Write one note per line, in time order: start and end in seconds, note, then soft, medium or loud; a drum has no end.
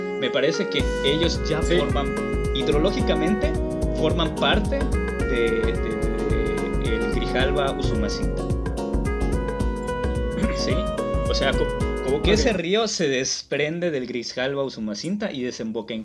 0.00 0.75 F#3 medium
0.00 0.75 G#3 medium
0.00 0.76 G#3 medium
0.00 0.75 C#4 medium
0.00 0.76 F4 medium
0.00 0.76 F#4 medium
0.00 0.53 G#4 loud
0.00 0.75 G#4 medium
0.00 0.76 C#5 medium
0.54 0.78 A#4 loud
0.79 1.20 G#1 loud
0.79 5.16 B2 medium
0.79 11.77 F#3 medium
0.79 1.13 G#3 medium
0.79 5.16 G#3 medium
0.79 1.13 B3 medium
0.79 12.57 B3 medium
0.79 1.14 D#4 medium
0.79 1.14 F#4 medium
0.79 1.14 B4 medium
0.79 1.30 B4 loud
0.79 kick loud
0.79 crash loud
0.79 shaker medium
0.96 shaker medium
1.07 high conga medium
1.07 shaker loud
1.22 1.60 B1 medium
1.22 1.65 G#3 medium
1.22 1.65 B3 medium
1.22 1.65 D#4 medium
1.22 1.65 F#4 medium
1.22 1.66 C#5 medium
1.22 cross-stick loud
1.22 high conga medium
1.22 shaker medium
1.30 1.38 B4 medium
1.34 1.91 G#4 loud
1.34 kick medium
1.34 low conga medium
1.34 shaker medium
1.50 high conga medium
1.50 shaker soft
1.62 1.91 G#1 medium
1.62 high conga medium
1.62 shaker loud
1.78 2.10 G#3 medium
1.78 2.10 B3 medium
1.78 2.10 D#4 medium
1.78 2.10 F#4 medium
1.78 2.11 C#5 medium
1.78 shaker medium
1.89 2.30 F#1 loud
1.89 2.75 G#4 loud
1.89 kick loud
1.89 low conga medium
1.89 shaker medium
2.05 high conga medium
2.05 shaker soft
2.17 2.51 G#3 medium
2.17 2.51 B3 medium
2.17 2.51 D#4 medium
2.17 2.51 F#4 medium
2.17 2.51 C#5 medium
2.17 cross-stick medium
2.17 shaker loud
2.33 2.70 G#1 loud
2.33 high conga medium
2.33 shaker soft
2.44 kick medium
2.44 shaker medium
2.60 2.92 G#3 medium
2.60 2.93 B3 medium
2.60 2.93 D#4 medium
2.60 2.93 F#4 medium
2.60 2.93 A#4 medium
2.60 shaker medium
2.72 3.01 F#1 medium
2.72 3.00 F#4 medium
2.72 high conga medium
2.72 low conga medium
2.72 shaker loud
2.88 shaker soft
2.99 3.40 G#1 loud
2.99 3.33 G#3 medium
2.99 3.33 B3 medium
2.99 3.34 D#4 medium
2.99 3.34 F#4 medium
2.99 3.58 F#4 loud
2.99 3.34 A#4 medium
2.99 kick loud
2.99 shaker medium
3.16 shaker medium
3.27 high conga medium
3.27 shaker medium
3.42 3.80 G#1 medium
3.42 3.85 G#3 medium
3.42 3.85 B3 medium
3.42 3.85 D#4 medium
3.42 3.86 F#4 medium
3.42 3.86 A#4 medium
3.42 high conga medium
3.42 shaker medium
3.54 4.66 D#4 medium
3.54 kick loud
3.54 low conga medium
3.54 shaker medium
3.70 high conga medium
3.70 shaker soft
3.82 4.11 G#1 loud
3.82 high conga medium
3.82 shaker loud
3.98 4.30 G#3 medium
3.98 4.30 B3 medium
3.98 4.30 D#4 medium
3.98 4.31 F#4 medium
3.98 4.31 G#4 medium
3.98 shaker medium
4.09 4.50 B1 medium
4.09 kick loud
4.09 low conga medium
4.09 shaker medium
4.25 cross-stick medium
4.25 high conga medium
4.25 shaker soft
4.37 4.71 G#3 medium
4.37 4.71 B3 medium
4.37 4.71 D#4 medium
4.37 4.71 F#4 medium
4.37 4.71 A#4 loud
4.37 shaker medium
4.53 4.64 G#1 medium
4.53 high conga medium
4.53 shaker soft
4.65 kick loud
4.65 shaker medium
4.80 4.92 G#1 medium
4.80 5.12 G#3 medium
4.80 5.13 B3 medium
4.80 5.13 D#4 medium
4.80 5.13 F#4 medium
4.80 5.13 C#5 medium
4.80 cross-stick loud
4.80 shaker medium
4.92 5.18 B1 medium
4.92 5.19 G#4 loud
4.92 high conga medium
4.92 low conga medium
4.92 shaker loud
5.08 cross-stick medium
5.08 shaker soft
5.19 5.60 F#1 loud
5.19 9.56 C#3 medium
5.19 5.53 G#3 medium
5.19 12.57 G#3 medium
5.19 5.54 C#4 medium
5.19 5.54 F4 medium
5.19 5.54 F#4 medium
5.19 5.54 A#4 medium
5.19 5.72 A#4 loud
5.19 kick loud
5.19 shaker medium
5.36 shaker medium
5.47 high conga medium
5.47 shaker medium
5.63 6.00 G#1 medium
5.63 6.05 G#3 medium
5.63 6.06 C#4 medium
5.63 6.06 F4 medium
5.63 6.06 F#4 medium
5.63 6.06 C#5 medium
5.63 cross-stick loud
5.63 high conga medium
5.63 shaker medium
5.75 6.27 G#4 loud
5.75 kick loud
5.75 low conga medium
5.75 shaker medium
5.91 high conga medium
5.91 shaker soft
6.02 6.28 F#1 medium
6.02 high conga medium
6.02 shaker loud
6.18 6.50 G#3 medium
6.18 6.50 C#4 medium
6.18 6.51 F4 medium
6.18 6.51 F#4 medium
6.18 6.51 A#4 medium
6.18 shaker medium
6.30 6.71 F1 medium
6.30 6.88 G#4 loud
6.30 kick loud
6.30 low conga medium
6.30 shaker medium
6.46 high conga medium
6.46 shaker soft
6.57 6.91 G#3 medium
6.57 6.91 C#4 medium
6.57 6.91 F4 medium
6.57 6.92 F#4 medium
6.57 6.92 A#4 medium
6.57 cross-stick medium
6.57 shaker loud
6.73 7.10 F#1 medium
6.73 high conga medium
6.73 shaker soft
6.85 7.16 A#4 loud
6.85 kick medium
6.85 shaker medium
7.00 7.33 G#3 medium
7.00 7.33 C#4 medium
7.00 7.33 F4 medium
7.00 7.33 F#4 medium
7.00 7.34 G#4 medium
7.00 shaker medium
7.12 7.38 F1 medium
7.12 7.68 F#4 loud
7.12 high conga medium
7.12 low conga medium
7.12 shaker loud
7.28 shaker soft
7.39 7.81 F#1 loud
7.39 7.74 G#3 medium
7.39 7.74 C#4 medium
7.39 7.74 F4 medium
7.39 7.74 F#4 medium
7.39 7.74 A#4 medium
7.39 kick loud
7.39 shaker medium
7.56 shaker medium
7.67 7.86 F#4 medium
7.67 high conga medium
7.67 shaker medium
7.83 8.20 F#1 medium
7.83 8.25 G#3 medium
7.83 8.26 C#4 medium
7.83 8.26 F4 medium
7.83 8.26 F#4 medium
7.83 8.39 A#4 medium
7.83 7.89 C5 medium
7.83 mid tom medium
7.83 high conga medium
7.83 shaker medium
7.91 8.29 C#5 medium
7.91 low conga medium
7.95 kick loud
7.95 shaker medium
8.11 high conga medium
8.11 shaker soft
8.22 8.51 F#1 loud
8.22 high conga medium
8.22 shaker medium
8.38 8.70 G#3 medium
8.38 8.71 C#4 medium
8.38 8.71 F4 medium
8.38 8.71 F#4 medium
8.38 8.71 C#5 medium
8.38 shaker medium
8.50 8.91 G#1 medium
8.50 kick loud
8.50 low conga medium
8.50 shaker medium
8.66 kick medium
8.66 cross-stick medium
8.66 high conga medium
8.66 shaker soft
8.77 9.11 G#3 medium
8.77 9.11 C#4 medium
8.77 9.12 F4 medium
8.77 9.12 F#4 medium
8.77 9.12 A#4 loud
8.77 shaker loud
8.93 9.04 F#1 loud
8.93 high conga medium
8.93 shaker soft
9.05 9.35 G#4 medium
9.05 kick medium
9.05 shaker medium
9.20 9.32 F#1 loud
9.20 9.53 G#3 medium
9.20 9.53 C#4 medium
9.20 9.53 F4 medium
9.20 9.53 F#4 medium
9.20 9.54 G#4 medium
9.20 shaker medium
9.32 9.58 G#1 medium
9.32 9.87 B4 medium
9.32 high conga medium
9.32 low conga medium
9.32 shaker loud
9.48 cross-stick medium
9.48 shaker soft
9.59 10.01 G#1 loud
9.59 12.57 B2 medium
9.59 9.94 G#3 medium
9.59 9.94 B3 medium
9.59 9.94 D#4 medium
9.59 9.94 F#4 medium
9.59 9.94 A#4 medium
9.59 kick loud
9.59 shaker medium
9.76 shaker medium
9.87 10.39 B4 loud
9.87 high conga medium
9.87 shaker medium
10.03 10.40 B1 medium
10.03 10.46 G#3 medium
10.03 10.09 A#3 medium
10.03 10.46 D#4 medium
10.03 10.46 F#4 medium
10.03 10.46 C#5 medium
10.03 cross-stick loud
10.03 high conga medium
10.03 shaker medium
10.10 10.49 B3 medium
10.15 kick loud
10.15 low conga medium
10.15 shaker medium
10.31 high conga medium
10.31 shaker soft
10.42 10.72 G#1 medium
10.42 10.73 C#5 loud
10.42 high conga medium
10.42 shaker loud
10.58 10.91 G#3 medium
10.58 10.91 B3 medium
10.58 10.91 D#4 medium
10.58 10.91 F#4 medium
10.58 10.91 A#4 medium
10.58 shaker medium
10.70 11.11 F#1 medium
10.70 10.98 D#5 loud
10.70 kick loud
10.70 low conga medium
10.70 shaker medium
10.86 high conga medium
10.86 shaker soft
10.97 11.31 G#3 medium
10.97 11.32 B3 medium
10.97 11.32 D#4 medium
10.97 11.32 F#4 medium
10.97 11.32 B4 medium
10.97 11.49 C#5 loud
10.97 cross-stick medium
10.97 shaker loud
11.14 11.50 G#1 medium
11.14 high conga medium
11.14 shaker soft
11.25 kick medium
11.25 shaker medium
11.41 11.73 G#3 medium
11.41 11.73 B3 medium
11.41 11.73 D#4 medium
11.41 11.74 F#4 medium
11.41 11.74 C#5 medium
11.41 shaker medium
11.53 11.82 F#1 medium
11.53 11.79 B4 medium
11.53 high conga medium
11.53 low conga medium
11.53 shaker loud
11.69 shaker soft
11.80 12.21 G#1 loud
11.80 12.14 G#3 medium
11.80 12.14 B3 medium
11.80 12.14 D#4 medium
11.80 12.14 F#4 medium
11.80 12.32 G#4 medium
11.80 12.57 G#4 medium
11.80 12.15 A#4 medium
11.80 kick loud
11.80 shaker medium
11.97 shaker medium
12.08 high conga medium
12.08 shaker medium
12.23 12.57 G#1 medium
12.23 12.57 G#3 medium
12.23 12.57 B3 medium
12.23 12.57 D#4 medium
12.23 12.57 F#4 medium
12.23 12.30 A4 medium
12.23 high conga medium
12.23 shaker medium
12.31 12.57 A#4 medium
12.31 low conga medium
12.35 kick loud
12.35 shaker medium
12.51 high conga medium
12.51 shaker soft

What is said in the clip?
me parece que ellos ya Sí. forman, hidrológicamente, forman parte de, de- de- de el Grijalba Usumacinta. ¿Sí? O sea, co- como que ese río se desprende del Grijalba Usumacinta y desemboca en